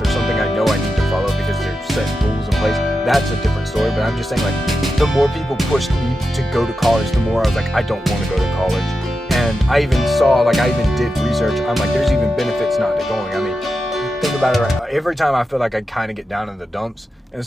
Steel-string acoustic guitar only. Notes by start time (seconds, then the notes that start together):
0.05 G2 E3 G3 B3 E4 G4
0.67 G3 B3 E4 G4
0.98 G3 B3 E4 G4
1.27 G3 B3 E4 G4
1.59 G3 B3 E4 G4
1.91 G3 B3 E4 G4
2.52 G2 E3 G3 B3 E4 G4
3.13 G3 B3 E4 G4
3.45 G3 B3 E4 G4
3.76 G3 B3 E4 G4
4.05 G3 B3 E4 G4
4.36 G3 B3 E4 G4
4.98 F3 C4 F4 A4
5.61 F3 C4 F4 A4
5.91 C4 F4 A4
6.20 F3 C4 F4 A4
6.52 C4 F4 A4
6.84 F3 C4 F4 A4
7.45 F3 C4 F4 A4
8.07 F3 C4 F4 A4
8.39 C4 F4 A4
8.70 F3 C4 F4 A4
9.01 F4 A4
9.05 C4
9.31 F3 C4 F4 A4
9.92 D3 E3 A3 D4 F#4 D5
10.54 A3 D4 F#4 D5
10.84 A3 D4 F#4 D5
11.15 A3 D4 F#4 D5
11.48 A3 D4 F#4 D5
11.77 A3 D4 F#4 D5
12.38 D3 E3 A3 D4 F#4 D5
12.99 A3 D4 F#4 D5
13.32 A3 D4 F#4 D5
13.61 A3 D4 F#4 D5
13.92 A3 D4 F#4 D5
14.22 A3 D4 F#4 D5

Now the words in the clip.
or something I know I need to follow because there's set rules in place. That's a different story. But I'm just saying, like, the more people pushed me to go to college, the more I was like, I don't want to go to college. And I even saw, like, I even did research. I'm like, there's even benefits not to going. I mean, think about it. Right, every time I feel like I kind of get down in the dumps and